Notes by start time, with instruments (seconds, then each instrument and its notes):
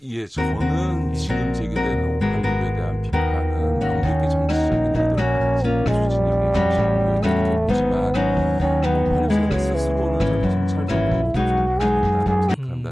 0.36 fingered electric bass D#2, nylon-string guitar D#3 C4 F#4 A#4
0.59 fingered electric bass D#2, nylon-string guitar C4 F#4 A#4
1.28 fingered electric bass A#1, nylon-string guitar A#2 C4 F#4 A#4
1.75 nylon-string guitar C4 F#4 A#4
1.97 fingered electric bass D#2
2.20 fingered electric bass G#1, nylon-string guitar G#3 B3 F#4 A#4
2.43 fingered electric bass G#1, nylon-string guitar B3 F#4 A#4
3.12 fingered electric bass D#2, nylon-string guitar D#3 B3 F#4 A#4
3.60 trombone A#3
3.80 fingered electric bass G#1, nylon-string guitar C#4 F#4 A#4
4.03 fingered electric bass D#2, nylon-string guitar D#3, trombone C#4, kick, closed hi-hat
4.26 closed hi-hat
4.49 nylon-string guitar A#3 C#4 F#4, trombone D#4, cross-stick, closed hi-hat
4.72 fingered electric bass A#1, kick, closed hi-hat
4.95 fingered electric bass A#1, nylon-string guitar A#2, trombone D#4, kick, closed hi-hat
5.17 nylon-string guitar A#3 C#4 F#4, trombone C#4, cross-stick, closed hi-hat
5.40 fingered electric bass A#1, closed hi-hat
5.63 trombone A#3, nylon-string guitar C#4 F4, closed hi-hat
5.86 fingered electric bass A#1, nylon-string guitar A#2, trombone G#3, kick, cross-stick, closed hi-hat
6.09 trombone G3, closed hi-hat
6.32 closed hi-hat
6.54 fingered electric bass F2, nylon-string guitar G3 C#4 F#4, kick, cross-stick, closed hi-hat
6.77 fingered electric bass A1, nylon-string guitar A2, kick, closed hi-hat
7.00 closed hi-hat
7.23 fingered electric bass E2, nylon-string guitar G3 C#4 F#4, trombone A3, cross-stick, closed hi-hat
7.46 closed hi-hat
7.68 fingered electric bass G#1, nylon-string guitar G#2 F#3 B3 D#4, trombone B3, kick, closed hi-hat
7.91 closed hi-hat
8.14 nylon-string guitar F#3 B3 D#4, trombone C#4, cross-stick, closed hi-hat
8.36 fingered electric bass D#2, kick, closed hi-hat
8.60 fingered electric bass D#2, nylon-string guitar D#3, trombone C#4, kick, closed hi-hat
8.82 nylon-string guitar F#3 B3 D#4, trombone B3, cross-stick, closed hi-hat
9.05 fingered electric bass D#2, closed hi-hat
9.28 nylon-string guitar G#3 B3 E4, trombone G#3, closed hi-hat
9.51 fingered electric bass C#2, nylon-string guitar C#3, trombone F#3, kick, cross-stick, closed hi-hat
9.74 trombone E3, closed hi-hat
9.97 closed hi-hat
10.20 fingered electric bass G#1, nylon-string guitar E3 A#3 C#4, kick, cross-stick, closed hi-hat
10.43 fingered electric bass F#2, nylon-string guitar F#2, kick, closed hi-hat
10.66 closed hi-hat
10.88 fingered electric bass G#1, nylon-string guitar E3 A#3 C#4, trombone E4, cross-stick, closed hi-hat
11.11 fingered electric bass A#1, kick, closed hi-hat
11.34 fingered electric bass B1, nylon-string guitar B2 F#3 G#3 D#4, trombone F#4, kick, closed hi-hat
11.57 closed hi-hat
11.80 nylon-string guitar F#3 G#3 D#4, trombone G#4, cross-stick, closed hi-hat
12.03 fingered electric bass F#2, kick, closed hi-hat
12.26 fingered electric bass F#2, nylon-string guitar F#2, trombone G#4, kick, closed hi-hat
12.49 nylon-string guitar F#3 G#3 D#4, trombone F#4, cross-stick, closed hi-hat